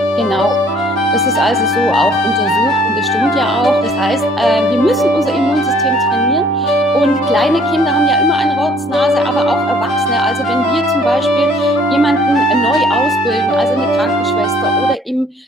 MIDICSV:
0, 0, Header, 1, 5, 480
1, 0, Start_track
1, 0, Tempo, 379507
1, 1199, Time_signature, 6, 3, 24, 8
1, 18919, End_track
2, 0, Start_track
2, 0, Title_t, "Recorder"
2, 0, Program_c, 0, 74
2, 0, Note_on_c, 0, 74, 89
2, 260, Note_on_c, 0, 72, 79
2, 279, Note_off_c, 0, 74, 0
2, 499, Note_on_c, 0, 74, 82
2, 518, Note_off_c, 0, 72, 0
2, 848, Note_on_c, 0, 76, 75
2, 867, Note_off_c, 0, 74, 0
2, 963, Note_off_c, 0, 76, 0
2, 979, Note_on_c, 0, 77, 85
2, 1193, Note_off_c, 0, 77, 0
2, 1199, Note_on_c, 0, 79, 92
2, 1646, Note_off_c, 0, 79, 0
2, 1699, Note_on_c, 0, 82, 97
2, 1775, Note_off_c, 0, 82, 0
2, 1953, Note_on_c, 0, 79, 87
2, 2421, Note_on_c, 0, 82, 91
2, 2440, Note_off_c, 0, 79, 0
2, 2667, Note_on_c, 0, 79, 96
2, 2686, Note_off_c, 0, 82, 0
2, 3145, Note_on_c, 0, 82, 93
2, 3164, Note_off_c, 0, 79, 0
2, 3374, Note_off_c, 0, 82, 0
2, 3399, Note_on_c, 0, 81, 92
2, 3829, Note_off_c, 0, 81, 0
2, 3883, Note_on_c, 0, 79, 84
2, 4122, Note_on_c, 0, 77, 92
2, 4141, Note_off_c, 0, 79, 0
2, 4343, Note_off_c, 0, 77, 0
2, 4362, Note_on_c, 0, 76, 89
2, 4438, Note_off_c, 0, 76, 0
2, 4602, Note_on_c, 0, 74, 85
2, 4808, Note_off_c, 0, 74, 0
2, 4867, Note_on_c, 0, 76, 80
2, 5285, Note_off_c, 0, 76, 0
2, 5330, Note_on_c, 0, 74, 76
2, 5406, Note_off_c, 0, 74, 0
2, 5587, Note_on_c, 0, 74, 83
2, 6070, Note_on_c, 0, 72, 75
2, 6089, Note_off_c, 0, 74, 0
2, 6278, Note_off_c, 0, 72, 0
2, 6296, Note_on_c, 0, 74, 80
2, 6607, Note_off_c, 0, 74, 0
2, 6677, Note_on_c, 0, 76, 78
2, 6783, Note_on_c, 0, 77, 76
2, 6802, Note_off_c, 0, 76, 0
2, 6994, Note_off_c, 0, 77, 0
2, 7032, Note_on_c, 0, 79, 91
2, 7498, Note_on_c, 0, 82, 93
2, 7517, Note_off_c, 0, 79, 0
2, 7733, Note_on_c, 0, 79, 81
2, 7752, Note_off_c, 0, 82, 0
2, 8143, Note_off_c, 0, 79, 0
2, 8438, Note_on_c, 0, 74, 94
2, 8905, Note_on_c, 0, 72, 81
2, 8924, Note_off_c, 0, 74, 0
2, 9136, Note_off_c, 0, 72, 0
2, 9175, Note_on_c, 0, 74, 78
2, 9487, Note_off_c, 0, 74, 0
2, 9514, Note_on_c, 0, 76, 65
2, 9613, Note_off_c, 0, 76, 0
2, 9626, Note_on_c, 0, 77, 78
2, 9870, Note_on_c, 0, 79, 84
2, 9889, Note_off_c, 0, 77, 0
2, 11058, Note_off_c, 0, 79, 0
2, 11295, Note_on_c, 0, 74, 87
2, 11685, Note_on_c, 0, 76, 76
2, 11704, Note_off_c, 0, 74, 0
2, 11786, Note_off_c, 0, 76, 0
2, 11794, Note_on_c, 0, 74, 80
2, 12019, Note_on_c, 0, 77, 82
2, 12038, Note_off_c, 0, 74, 0
2, 12492, Note_off_c, 0, 77, 0
2, 12503, Note_on_c, 0, 79, 87
2, 12718, Note_off_c, 0, 79, 0
2, 12735, Note_on_c, 0, 79, 90
2, 13177, Note_off_c, 0, 79, 0
2, 13212, Note_on_c, 0, 77, 87
2, 13475, Note_on_c, 0, 76, 86
2, 13494, Note_off_c, 0, 77, 0
2, 13946, Note_on_c, 0, 74, 77
2, 13965, Note_off_c, 0, 76, 0
2, 14175, Note_off_c, 0, 74, 0
2, 14197, Note_on_c, 0, 74, 95
2, 14548, Note_on_c, 0, 76, 78
2, 14567, Note_off_c, 0, 74, 0
2, 14656, Note_off_c, 0, 76, 0
2, 14662, Note_on_c, 0, 74, 88
2, 14919, Note_on_c, 0, 77, 98
2, 14938, Note_off_c, 0, 74, 0
2, 15393, Note_on_c, 0, 79, 92
2, 15412, Note_off_c, 0, 77, 0
2, 15607, Note_off_c, 0, 79, 0
2, 15615, Note_on_c, 0, 81, 99
2, 15865, Note_on_c, 0, 82, 100
2, 15884, Note_off_c, 0, 81, 0
2, 16090, Note_off_c, 0, 82, 0
2, 16098, Note_on_c, 0, 82, 97
2, 16352, Note_on_c, 0, 81, 93
2, 16371, Note_off_c, 0, 82, 0
2, 16816, Note_off_c, 0, 81, 0
2, 16825, Note_on_c, 0, 79, 89
2, 17085, Note_on_c, 0, 74, 88
2, 17103, Note_off_c, 0, 79, 0
2, 17408, Note_off_c, 0, 74, 0
2, 17415, Note_on_c, 0, 76, 71
2, 17548, Note_on_c, 0, 74, 92
2, 17567, Note_off_c, 0, 76, 0
2, 17773, Note_off_c, 0, 74, 0
2, 17806, Note_on_c, 0, 77, 85
2, 18266, Note_on_c, 0, 79, 86
2, 18285, Note_off_c, 0, 77, 0
2, 18491, Note_off_c, 0, 79, 0
2, 18518, Note_on_c, 0, 79, 92
2, 18919, Note_off_c, 0, 79, 0
2, 18919, End_track
3, 0, Start_track
3, 0, Title_t, "Shawm"
3, 0, Program_c, 1, 111
3, 0, Note_on_c, 1, 74, 67
3, 423, Note_off_c, 1, 74, 0
3, 486, Note_on_c, 1, 74, 71
3, 946, Note_on_c, 1, 77, 65
3, 965, Note_off_c, 1, 74, 0
3, 1193, Note_off_c, 1, 77, 0
3, 1214, Note_on_c, 1, 79, 87
3, 1878, Note_off_c, 1, 79, 0
3, 1926, Note_on_c, 1, 79, 81
3, 2191, Note_on_c, 1, 81, 82
3, 2210, Note_off_c, 1, 79, 0
3, 2416, Note_off_c, 1, 81, 0
3, 2433, Note_on_c, 1, 82, 82
3, 2642, Note_off_c, 1, 82, 0
3, 2669, Note_on_c, 1, 79, 93
3, 3140, Note_on_c, 1, 82, 82
3, 3159, Note_off_c, 1, 79, 0
3, 3372, Note_on_c, 1, 81, 80
3, 3391, Note_off_c, 1, 82, 0
3, 4109, Note_on_c, 1, 77, 75
3, 4128, Note_off_c, 1, 81, 0
3, 4356, Note_on_c, 1, 76, 69
3, 4375, Note_off_c, 1, 77, 0
3, 4580, Note_off_c, 1, 76, 0
3, 4592, Note_on_c, 1, 74, 64
3, 4802, Note_off_c, 1, 74, 0
3, 4832, Note_on_c, 1, 76, 76
3, 5308, Note_on_c, 1, 74, 62
3, 5327, Note_off_c, 1, 76, 0
3, 5537, Note_off_c, 1, 74, 0
3, 5545, Note_on_c, 1, 74, 69
3, 5759, Note_off_c, 1, 74, 0
3, 5781, Note_on_c, 1, 74, 70
3, 6221, Note_off_c, 1, 74, 0
3, 6281, Note_on_c, 1, 74, 63
3, 6599, Note_off_c, 1, 74, 0
3, 6633, Note_on_c, 1, 76, 67
3, 6984, Note_on_c, 1, 79, 83
3, 7003, Note_off_c, 1, 76, 0
3, 7233, Note_on_c, 1, 81, 76
3, 7252, Note_off_c, 1, 79, 0
3, 7700, Note_off_c, 1, 81, 0
3, 7708, Note_on_c, 1, 79, 66
3, 7921, Note_off_c, 1, 79, 0
3, 8412, Note_on_c, 1, 74, 75
3, 8633, Note_off_c, 1, 74, 0
3, 8655, Note_on_c, 1, 74, 66
3, 8897, Note_on_c, 1, 72, 63
3, 8916, Note_off_c, 1, 74, 0
3, 9115, Note_off_c, 1, 72, 0
3, 9123, Note_on_c, 1, 74, 79
3, 9598, Note_on_c, 1, 77, 74
3, 9617, Note_off_c, 1, 74, 0
3, 9799, Note_off_c, 1, 77, 0
3, 9806, Note_on_c, 1, 79, 88
3, 10976, Note_off_c, 1, 79, 0
3, 11272, Note_on_c, 1, 74, 67
3, 11631, Note_on_c, 1, 76, 70
3, 11650, Note_off_c, 1, 74, 0
3, 11750, Note_off_c, 1, 76, 0
3, 11758, Note_on_c, 1, 74, 67
3, 11988, Note_on_c, 1, 77, 68
3, 12007, Note_off_c, 1, 74, 0
3, 12469, Note_on_c, 1, 79, 77
3, 12488, Note_off_c, 1, 77, 0
3, 12709, Note_off_c, 1, 79, 0
3, 12716, Note_on_c, 1, 79, 79
3, 12944, Note_off_c, 1, 79, 0
3, 12954, Note_on_c, 1, 79, 76
3, 13206, Note_on_c, 1, 77, 75
3, 13225, Note_off_c, 1, 79, 0
3, 13451, Note_on_c, 1, 76, 73
3, 13470, Note_off_c, 1, 77, 0
3, 13683, Note_off_c, 1, 76, 0
3, 13691, Note_on_c, 1, 76, 79
3, 13871, Note_off_c, 1, 76, 0
3, 13871, Note_on_c, 1, 76, 46
3, 13930, Note_on_c, 1, 74, 66
3, 13949, Note_off_c, 1, 76, 0
3, 14147, Note_off_c, 1, 74, 0
3, 14155, Note_on_c, 1, 74, 74
3, 14527, Note_on_c, 1, 76, 76
3, 14546, Note_off_c, 1, 74, 0
3, 14650, Note_on_c, 1, 74, 69
3, 14669, Note_off_c, 1, 76, 0
3, 14877, Note_on_c, 1, 77, 73
3, 14896, Note_off_c, 1, 74, 0
3, 15360, Note_off_c, 1, 77, 0
3, 15375, Note_on_c, 1, 79, 80
3, 15624, Note_on_c, 1, 81, 92
3, 15643, Note_off_c, 1, 79, 0
3, 15860, Note_on_c, 1, 82, 79
3, 15879, Note_off_c, 1, 81, 0
3, 16091, Note_off_c, 1, 82, 0
3, 16097, Note_on_c, 1, 82, 83
3, 16201, Note_off_c, 1, 82, 0
3, 16338, Note_on_c, 1, 81, 86
3, 16815, Note_on_c, 1, 79, 76
3, 16834, Note_off_c, 1, 81, 0
3, 17040, Note_off_c, 1, 79, 0
3, 17048, Note_on_c, 1, 74, 73
3, 17413, Note_on_c, 1, 76, 82
3, 17432, Note_off_c, 1, 74, 0
3, 17766, Note_off_c, 1, 76, 0
3, 17771, Note_on_c, 1, 77, 75
3, 18211, Note_off_c, 1, 77, 0
3, 18255, Note_on_c, 1, 79, 76
3, 18470, Note_off_c, 1, 79, 0
3, 18504, Note_on_c, 1, 79, 84
3, 18919, Note_off_c, 1, 79, 0
3, 18919, End_track
4, 0, Start_track
4, 0, Title_t, "Hammered dulcimer"
4, 0, Program_c, 2, 15
4, 0, Note_on_c, 2, 65, 65
4, 0, Note_on_c, 2, 67, 60
4, 4, Note_on_c, 2, 62, 74
4, 248, Note_on_c, 2, 60, 65
4, 498, Note_off_c, 2, 62, 0
4, 503, Note_on_c, 2, 62, 72
4, 866, Note_on_c, 2, 64, 79
4, 942, Note_off_c, 2, 65, 0
4, 1203, Note_off_c, 2, 67, 0
4, 1208, Note_on_c, 2, 67, 78
4, 1459, Note_on_c, 2, 69, 79
4, 1702, Note_on_c, 2, 70, 88
4, 1777, Note_off_c, 2, 69, 0
4, 1931, Note_off_c, 2, 67, 0
4, 1936, Note_on_c, 2, 67, 75
4, 2654, Note_off_c, 2, 67, 0
4, 2659, Note_on_c, 2, 67, 77
4, 3117, Note_off_c, 2, 70, 0
4, 3122, Note_on_c, 2, 70, 76
4, 3365, Note_on_c, 2, 69, 90
4, 3441, Note_off_c, 2, 70, 0
4, 3825, Note_off_c, 2, 67, 0
4, 3830, Note_on_c, 2, 67, 71
4, 4074, Note_on_c, 2, 65, 77
4, 4150, Note_off_c, 2, 64, 0
4, 4323, Note_on_c, 2, 64, 72
4, 4399, Note_off_c, 2, 65, 0
4, 4567, Note_off_c, 2, 62, 0
4, 4572, Note_on_c, 2, 62, 73
4, 4805, Note_off_c, 2, 64, 0
4, 4810, Note_on_c, 2, 64, 79
4, 5307, Note_off_c, 2, 60, 0
4, 5316, Note_off_c, 2, 62, 0
4, 5321, Note_on_c, 2, 62, 67
4, 5548, Note_off_c, 2, 62, 0
4, 5553, Note_on_c, 2, 62, 61
4, 5781, Note_off_c, 2, 62, 0
4, 5786, Note_on_c, 2, 62, 61
4, 6039, Note_on_c, 2, 60, 66
4, 6274, Note_off_c, 2, 62, 0
4, 6279, Note_on_c, 2, 62, 70
4, 6629, Note_off_c, 2, 64, 0
4, 6634, Note_on_c, 2, 64, 71
4, 6747, Note_on_c, 2, 65, 62
4, 6823, Note_off_c, 2, 64, 0
4, 6970, Note_off_c, 2, 67, 0
4, 6975, Note_on_c, 2, 67, 68
4, 7068, Note_off_c, 2, 69, 0
4, 7462, Note_on_c, 2, 70, 75
4, 7666, Note_off_c, 2, 67, 0
4, 7671, Note_on_c, 2, 67, 80
4, 8383, Note_off_c, 2, 62, 0
4, 8388, Note_on_c, 2, 62, 75
4, 8617, Note_off_c, 2, 62, 0
4, 8622, Note_on_c, 2, 62, 64
4, 8873, Note_off_c, 2, 60, 0
4, 8878, Note_on_c, 2, 60, 70
4, 9036, Note_on_c, 2, 64, 56
4, 9112, Note_off_c, 2, 65, 0
4, 9130, Note_off_c, 2, 62, 0
4, 9135, Note_on_c, 2, 62, 75
4, 9466, Note_off_c, 2, 64, 0
4, 9471, Note_on_c, 2, 64, 67
4, 9602, Note_on_c, 2, 65, 63
4, 9678, Note_off_c, 2, 64, 0
4, 9840, Note_off_c, 2, 67, 0
4, 9845, Note_on_c, 2, 67, 68
4, 11040, Note_off_c, 2, 70, 0
4, 11289, Note_off_c, 2, 62, 0
4, 11294, Note_on_c, 2, 62, 68
4, 11632, Note_on_c, 2, 64, 73
4, 11708, Note_off_c, 2, 65, 0
4, 11784, Note_off_c, 2, 62, 0
4, 11789, Note_on_c, 2, 62, 66
4, 12025, Note_on_c, 2, 65, 70
4, 12101, Note_off_c, 2, 64, 0
4, 12259, Note_off_c, 2, 65, 0
4, 12264, Note_on_c, 2, 65, 69
4, 12473, Note_off_c, 2, 67, 0
4, 12478, Note_on_c, 2, 67, 68
4, 12709, Note_off_c, 2, 67, 0
4, 12714, Note_on_c, 2, 67, 75
4, 13228, Note_off_c, 2, 65, 0
4, 13233, Note_on_c, 2, 65, 73
4, 13460, Note_on_c, 2, 64, 79
4, 13536, Note_off_c, 2, 65, 0
4, 13693, Note_off_c, 2, 64, 0
4, 13698, Note_on_c, 2, 64, 79
4, 13938, Note_off_c, 2, 60, 0
4, 13942, Note_off_c, 2, 62, 0
4, 13947, Note_on_c, 2, 62, 73
4, 14183, Note_off_c, 2, 62, 0
4, 14188, Note_on_c, 2, 62, 76
4, 14646, Note_off_c, 2, 62, 0
4, 14651, Note_on_c, 2, 62, 65
4, 14888, Note_on_c, 2, 65, 82
4, 14964, Note_off_c, 2, 64, 0
4, 15136, Note_off_c, 2, 65, 0
4, 15141, Note_on_c, 2, 65, 72
4, 15354, Note_off_c, 2, 67, 0
4, 15359, Note_on_c, 2, 67, 79
4, 15572, Note_on_c, 2, 69, 80
4, 15843, Note_on_c, 2, 70, 87
4, 15919, Note_off_c, 2, 69, 0
4, 16074, Note_off_c, 2, 70, 0
4, 16079, Note_on_c, 2, 70, 80
4, 16321, Note_on_c, 2, 69, 78
4, 16397, Note_off_c, 2, 70, 0
4, 16777, Note_off_c, 2, 67, 0
4, 16782, Note_on_c, 2, 67, 73
4, 17039, Note_off_c, 2, 62, 0
4, 17045, Note_on_c, 2, 62, 72
4, 17415, Note_on_c, 2, 64, 66
4, 17491, Note_off_c, 2, 65, 0
4, 17527, Note_off_c, 2, 62, 0
4, 17532, Note_on_c, 2, 62, 64
4, 17783, Note_on_c, 2, 65, 74
4, 17859, Note_off_c, 2, 64, 0
4, 18017, Note_off_c, 2, 65, 0
4, 18022, Note_on_c, 2, 65, 73
4, 18478, Note_off_c, 2, 67, 0
4, 18483, Note_on_c, 2, 67, 77
4, 18919, Note_off_c, 2, 62, 0
4, 18919, Note_off_c, 2, 65, 0
4, 18919, Note_off_c, 2, 67, 0
4, 18919, Note_off_c, 2, 69, 0
4, 18919, End_track
5, 0, Start_track
5, 0, Title_t, "Pipe organ"
5, 0, Program_c, 3, 19
5, 0, Note_on_c, 3, 43, 63
5, 5550, Note_off_c, 3, 43, 0
5, 5575, Note_on_c, 3, 43, 58
5, 11239, Note_off_c, 3, 43, 0
5, 11264, Note_on_c, 3, 43, 57
5, 17042, Note_off_c, 3, 43, 0
5, 17067, Note_on_c, 3, 43, 63
5, 18919, Note_off_c, 3, 43, 0
5, 18919, End_track
0, 0, End_of_file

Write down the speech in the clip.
Genau. Das ist also so auch untersucht und das stimmt ja auch. Das heißt, äh, wir müssen unser Immunsystem trainieren und kleine Kinder haben ja immer eine Rotznase, aber auch Erwachsene. Also wenn wir zum Beispiel jemanden neu ausbilden, also eine Krankenschwester oder im